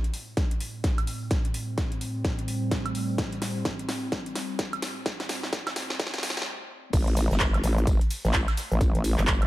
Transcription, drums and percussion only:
0.04 closed hi-hat
0.14 open hi-hat
0.37 kick, snare, closed hi-hat
0.51 closed hi-hat
0.60 open hi-hat
0.84 kick, snare, closed hi-hat
0.98 closed hi-hat, high woodblock
1.07 open hi-hat
1.31 kick, snare, closed hi-hat
1.45 closed hi-hat
1.54 open hi-hat
1.78 kick, snare, closed hi-hat
1.92 closed hi-hat
2.01 open hi-hat
2.25 kick, snare, closed hi-hat
2.39 closed hi-hat
2.48 open hi-hat
2.71 kick, snare, closed hi-hat
2.86 closed hi-hat, high woodblock
2.95 open hi-hat
3.18 kick, snare, closed hi-hat
3.33 closed hi-hat
3.42 snare, open hi-hat
3.65 kick, snare, closed hi-hat
3.79 closed hi-hat
3.89 snare, open hi-hat
4.12 kick, snare, closed hi-hat
4.26 closed hi-hat
4.35 snare, open hi-hat
4.59 kick, snare, closed hi-hat
4.73 closed hi-hat, high woodblock
4.82 snare, open hi-hat
5.06 kick, snare, closed hi-hat
5.20 snare, closed hi-hat
5.29 snare, open hi-hat
5.43 snare
5.53 kick, snare, closed hi-hat
5.67 snare, closed hi-hat, high woodblock
5.76 snare, open hi-hat
5.90 snare
6.00 kick, snare, closed hi-hat
6.07 snare
6.14 snare, closed hi-hat
6.18 snare
6.23 snare, open hi-hat
6.30 snare
6.37 snare
6.42 snare
6.93 kick, closed hi-hat, tambourine, crash, shaker
7.08 closed hi-hat
7.17 open hi-hat, ride, tambourine, shaker
7.31 snare, shaker
7.40 kick, snare, clap, closed hi-hat, tambourine, shaker
7.54 closed hi-hat, high woodblock
7.64 open hi-hat, ride, tambourine, shaker
7.78 shaker
7.87 kick, closed hi-hat, tambourine, shaker
8.01 closed hi-hat
8.10 open hi-hat, ride, tambourine, shaker
8.25 snare, shaker
8.33 kick, snare, clap, closed hi-hat, tambourine, shaker
8.48 snare, closed hi-hat, high woodblock
8.57 snare, open hi-hat, ride, tambourine, shaker
8.72 shaker
8.81 kick, closed hi-hat, tambourine, shaker
8.95 closed hi-hat
9.04 open hi-hat, ride, tambourine, shaker
9.18 clap, closed hi-hat, shaker
9.27 kick, snare, clap, closed hi-hat, tambourine, shaker
9.42 closed hi-hat, high woodblock

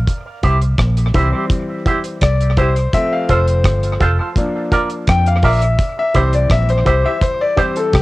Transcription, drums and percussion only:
0.07 kick, closed hi-hat
0.43 kick, closed hi-hat
0.62 closed hi-hat
0.78 kick, cross-stick, closed hi-hat
0.97 closed hi-hat
1.14 kick, closed hi-hat
1.50 kick, closed hi-hat
1.86 kick, closed hi-hat
2.04 closed hi-hat
2.21 kick, cross-stick, closed hi-hat
2.41 closed hi-hat
2.57 kick, closed hi-hat
2.76 closed hi-hat
2.93 kick, closed hi-hat
3.29 kick, closed hi-hat
3.48 closed hi-hat
3.64 kick, cross-stick, closed hi-hat
3.83 closed hi-hat
4.00 kick, closed hi-hat
4.36 kick, closed hi-hat
4.72 kick, closed hi-hat
4.90 closed hi-hat
5.07 kick, cross-stick, closed hi-hat
5.26 closed hi-hat
5.42 kick, open hi-hat
5.61 closed hi-hat
5.79 kick, closed hi-hat
6.15 kick, closed hi-hat
6.33 closed hi-hat
6.50 kick, cross-stick, closed hi-hat
6.69 closed hi-hat
6.86 kick, closed hi-hat
7.21 kick, closed hi-hat
7.57 kick, closed hi-hat
7.76 closed hi-hat
7.93 kick, cross-stick, closed hi-hat

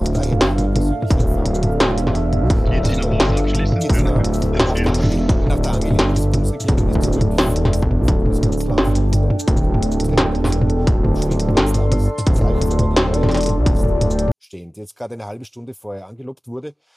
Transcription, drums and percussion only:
0.06 closed hi-hat
0.15 mid tom, shaker
0.23 closed hi-hat
0.33 mid tom
0.41 snare, closed hi-hat
0.58 closed hi-hat, mid tom, shaker
0.76 closed hi-hat, mid tom
1.02 mid tom
1.10 kick, closed hi-hat
1.20 mid tom, shaker
1.45 closed hi-hat, mid tom
1.55 shaker
1.63 closed hi-hat, mid tom
1.80 snare, closed hi-hat
1.89 mid tom
1.98 closed hi-hat
2.07 snare, mid tom
2.15 closed hi-hat
2.33 closed hi-hat, mid tom
2.50 kick, closed hi-hat
2.67 mid tom
2.85 closed hi-hat, mid tom
2.94 shaker
3.02 closed hi-hat
3.12 mid tom
3.20 snare, closed hi-hat
3.29 mid tom
3.37 closed hi-hat, shaker
3.55 closed hi-hat, mid tom
3.72 mid tom
3.81 shaker
3.90 kick, closed hi-hat
3.99 mid tom, shaker
4.16 mid tom
4.24 closed hi-hat
4.34 shaker
4.42 closed hi-hat, mid tom
4.59 snare, closed hi-hat, mid tom
4.77 closed hi-hat
4.86 snare, mid tom
4.94 closed hi-hat
5.03 mid tom
5.12 closed hi-hat
5.29 kick, closed hi-hat, mid tom
5.47 mid tom
5.64 closed hi-hat
5.73 mid tom, shaker
5.81 closed hi-hat
5.91 mid tom
5.99 snare, closed hi-hat
6.16 closed hi-hat, mid tom, shaker
6.34 closed hi-hat, mid tom
6.60 mid tom, shaker
6.64 mid tom
6.68 kick, closed hi-hat, mid tom
6.73 mid tom
6.78 mid tom, shaker
6.95 kick
7.03 closed hi-hat, mid tom
7.13 shaker
7.21 closed hi-hat, mid tom
7.38 snare, closed hi-hat
7.48 mid tom
7.56 closed hi-hat
7.65 snare, mid tom
7.73 closed hi-hat
7.83 kick
7.91 mid tom
8.08 kick, closed hi-hat
8.26 mid tom
8.43 closed hi-hat, mid tom
8.52 shaker
8.61 closed hi-hat
8.70 mid tom
8.78 snare, closed hi-hat
8.87 mid tom
8.95 closed hi-hat, shaker
9.13 closed hi-hat, mid tom
9.30 mid tom
9.39 shaker
9.48 kick, closed hi-hat
9.57 mid tom, shaker
9.74 mid tom
9.83 closed hi-hat
9.92 shaker
10.00 closed hi-hat, mid tom
10.05 mid tom
10.09 mid tom
10.13 mid tom
10.18 snare, closed hi-hat, mid tom
10.35 closed hi-hat
10.44 snare, mid tom
10.52 closed hi-hat
10.62 mid tom
10.70 closed hi-hat
10.87 kick, closed hi-hat, mid tom
11.05 mid tom
11.22 closed hi-hat
11.31 mid tom, shaker
11.39 closed hi-hat
11.49 mid tom
11.57 snare, closed hi-hat
11.74 closed hi-hat, mid tom, shaker
11.92 closed hi-hat, mid tom
12.18 mid tom, shaker
12.27 kick, closed hi-hat
12.36 mid tom, shaker
12.38 mid tom
12.41 mid tom
12.62 closed hi-hat, mid tom
12.71 shaker
12.79 closed hi-hat, mid tom
12.97 snare, closed hi-hat
13.06 mid tom
13.14 closed hi-hat
13.23 snare, mid tom
13.29 snare, closed hi-hat
13.35 snare, closed hi-hat
13.37 closed hi-hat
13.41 closed hi-hat
13.43 closed hi-hat
13.46 closed hi-hat, mid tom
13.66 kick, closed hi-hat
13.84 mid tom
14.01 closed hi-hat, mid tom
14.11 shaker
14.19 closed hi-hat
14.28 mid tom

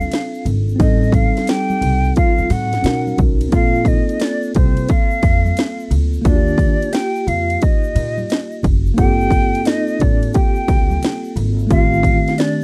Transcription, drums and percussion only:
0.00 high conga, shaker
0.12 snare, hi-hat pedal, ride, shaker
0.34 shaker
0.46 ride, high conga, low conga, shaker
0.69 shaker
0.80 kick, ride, shaker
1.03 shaker
1.12 kick, ride, high conga, low conga, shaker
1.37 snare, ride, shaker
1.47 snare, hi-hat pedal, ride, shaker
1.70 high conga, shaker
1.82 ride, low conga, shaker
2.04 shaker
2.16 kick, ride, shaker
2.38 shaker
2.50 ride, shaker
2.73 snare, ride, high conga, shaker
2.84 snare, hi-hat pedal, ride, shaker
3.07 high conga, shaker
3.18 kick, ride, high conga, low conga, shaker
3.41 ride, shaker
3.52 kick, ride, shaker
3.75 shaker
3.85 kick, ride, low conga, shaker
4.09 ride, shaker
4.20 snare, hi-hat pedal, ride, shaker
4.43 shaker
4.55 kick, ride, low conga, shaker
4.77 ride, shaker
4.89 kick, ride, shaker
5.11 shaker
5.23 kick, ride, shaker
5.45 high conga, shaker
5.57 snare, hi-hat pedal, ride, shaker
5.80 shaker
5.91 ride, high conga, low conga, shaker
6.13 shaker
6.25 kick, ride, shaker
6.48 shaker
6.58 kick, ride, low conga, shaker
6.82 ride, shaker
6.93 snare, hi-hat pedal, ride, shaker
7.15 shaker
7.27 ride, low conga, shaker
7.50 ride, shaker
7.61 kick, ride, shaker
7.83 shaker
7.96 ride, shaker
8.18 high conga, shaker
8.29 snare, hi-hat pedal, ride, shaker
8.52 shaker
8.63 kick, ride, high conga, low conga, shaker
8.86 shaker
8.98 kick, ride, shaker
9.21 shaker
9.31 kick, ride, low conga, shaker
9.54 ride, shaker
9.65 snare, hi-hat pedal, ride, shaker
9.88 shaker
9.99 kick, ride, low conga, shaker
10.22 ride, shaker
10.33 kick, ride, shaker
10.55 shaker
10.68 kick, ride, shaker
10.90 high conga, shaker
11.02 snare, hi-hat pedal, ride, shaker
11.25 shaker
11.36 ride, high conga, low conga, shaker
11.59 shaker
11.70 kick, ride, shaker
11.93 shaker
12.03 kick, ride, low conga, shaker
12.28 snare, ride, shaker
12.38 snare, hi-hat pedal, ride, shaker

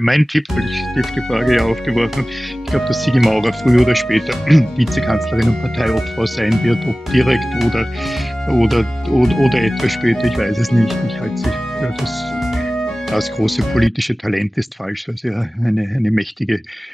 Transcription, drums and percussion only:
0.50 cajon bass, cajon slap
0.66 cajon slap
1.04 cajon slap
1.37 cajon slap
1.47 cajon bass
1.59 cajon bass, cajon slap
1.75 cajon slap
2.13 cajon slap
2.67 cajon bass, cajon slap
2.85 cajon slap
3.23 cajon slap
3.57 cajon slap
3.68 cajon bass
3.78 cajon bass, cajon slap
3.96 cajon slap
4.32 cajon slap
4.66 cajon slap
4.87 cajon bass, cajon slap
5.05 cajon slap
5.42 cajon slap
5.77 cajon slap
5.86 cajon bass
5.97 cajon bass, cajon slap
6.14 cajon slap
6.52 cajon slap
6.85 cajon slap
7.06 cajon bass, cajon slap
7.61 cajon slap
8.05 cajon bass
8.16 cajon bass, cajon slap
8.33 cajon slap
8.50 cajon slap
8.71 cajon slap
9.25 cajon bass, cajon slap
9.42 cajon slap
9.80 cajon slap
10.13 cajon slap
10.24 cajon bass
10.35 cajon bass, cajon slap
10.53 cajon slap
10.90 cajon slap
11.24 cajon slap
11.44 cajon bass, cajon slap
11.61 cajon slap
11.99 cajon slap
12.33 cajon slap
12.42 cajon bass
12.53 cajon bass, cajon slap
12.70 cajon slap
13.08 cajon slap
13.41 cajon slap
13.61 cajon bass, cajon slap
13.78 cajon slap

